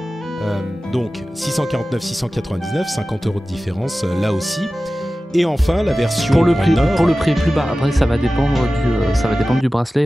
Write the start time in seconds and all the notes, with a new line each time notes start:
Already playing: A2 E3 B3 C4 E4 A4
0.22 B3 B4
0.54 C4
0.83 G2 E4
1.14 G3
1.42 C4 C5
1.72 E3
2.03 G3
2.31 E3
2.61 G3 G5
2.92 C4
3.21 G2 E4
3.52 G3
3.81 C4 C5
4.10 E3
4.40 G3 D5
4.70 E3 C5
5.01 G3
5.30 C4
5.58 D2 D3 D4, kick
5.88 A1 E5
6.18 A3 C4 F5, snare
6.50 F4
6.63 G5
6.77 A2 C4 F5, kick
7.07 F4 E5
7.35 D2 A3 D5, snare
7.68 F4
7.96 D2 D3, kick
8.25 A1 G5
8.55 A3 C4 F5, snare
8.86 F4
8.99 E5
9.14 A2 C4 F5, kick
9.44 F4 G5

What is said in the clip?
Euh, donc 649, 699, 50 euros de différence euh, là aussi. Et enfin, la version pour le prix, en or, pour le prix plus bas. Après, ça va dépendre du, euh, ça va dépendre du bracelet.